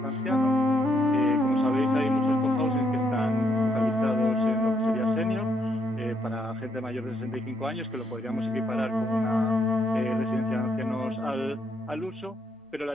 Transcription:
Already playing: A2
0.29 C4
0.85 D4
1.42 C4
2.57 C4
2.68 B3
3.17 A3
8.24 A2 A3

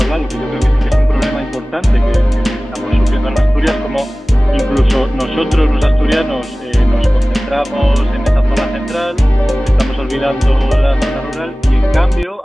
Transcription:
Already playing: C3 A#3 D4 D#4 G4 C5
0.00 snare, closed hi-hat
0.29 C3 A#3 D4 D#4 G4, closed hi-hat
0.62 kick, closed hi-hat
0.81 snare
0.92 D#5, kick, closed hi-hat
1.09 C3 A#3 C4 D#4 G4
1.22 D#5, snare, closed hi-hat
1.53 closed hi-hat
1.84 A#2 G#3 C4 D#4 F4, kick, closed hi-hat
2.02 D5
2.14 C5, kick, closed hi-hat
2.32 closed hi-hat
2.45 snare, closed hi-hat
2.74 A#2 G#3 C4 D#4 F4, closed hi-hat
2.93 kick
3.06 closed hi-hat
3.36 D#5, kick, closed hi-hat
3.56 A#2 G#3 C4 D#4 F4
3.67 D#5, snare, closed hi-hat
3.98 open hi-hat
4.29 F2 G#3 A#3 C4 D#4 G4, kick, closed hi-hat
4.47 D5
4.59 C5, closed hi-hat
4.77 kick, closed hi-hat
4.90 snare, closed hi-hat
5.20 F2 G#3 A#3 C4 D#4 G4, closed hi-hat
5.52 kick, closed hi-hat
5.82 D#5, kick, closed hi-hat
5.98 F2 G#3 A#3 C4 D#4 G4
6.12 D#5, snare, closed hi-hat
6.43 open hi-hat
6.73 A#2 G#3 C4 D#4 F4, kick, closed hi-hat
6.92 D5
7.04 C5, kick, closed hi-hat
7.22 closed hi-hat
7.35 snare, closed hi-hat
7.63 A#2 G#3 C4 D#4 F4, closed hi-hat
7.82 kick
7.96 closed hi-hat
8.26 D#5, kick, closed hi-hat
8.44 A#2 G#3 C4 D#4 F4
8.57 D#5, snare, closed hi-hat
8.88 open hi-hat
9.18 C3 A#3 D4 D#4 G4, kick, closed hi-hat
9.38 D5
9.48 C5, closed hi-hat
9.67 kick, closed hi-hat
9.80 snare, closed hi-hat
10.09 C3 A#3 D4 D#4 G4, closed hi-hat
10.41 kick, closed hi-hat
10.61 snare
10.71 D#5, kick, closed hi-hat
10.89 C3 A#3 C4 D#4 G4
11.02 D#5, snare, closed hi-hat
11.33 closed hi-hat
11.62 F2 G#3 C4 D#4 G4, kick, closed hi-hat
11.82 D5
11.94 C5, kick, closed hi-hat
12.12 closed hi-hat

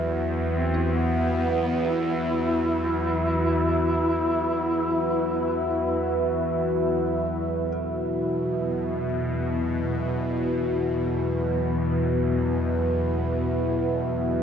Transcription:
Already playing: E2 E4 F#4 B4 E5
0.49 C4
0.74 E4
0.94 B3
1.87 E4
7.29 E2 B2
7.72 A4

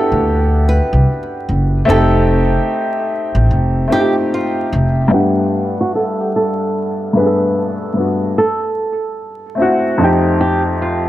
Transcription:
Already playing: B3 D4 E4 F#4 G4 A4 F#5
0.12 D2
0.69 B4
0.93 C2
1.49 F#1
1.85 F1 A3 C4
1.90 D#4 G4 A4
3.35 A1
3.51 F1
3.88 A3 C4
3.92 D#4 F4 G4
4.00 G4
4.34 F4
4.73 F1
5.08 G2 A3 B3
5.13 D4 G4 F#5
5.81 F#4
5.95 A4
6.20 G4
6.36 A4
7.13 G2 A3 B3 B4
7.18 D4 G#4
7.26 A4
7.94 G2 A3 B3
7.98 D4 F#4
8.38 A4
9.55 A3 C4
9.59 E4 F#4
9.98 F2 A3 C4
10.02 D#4 G4
10.41 G4
10.82 F4

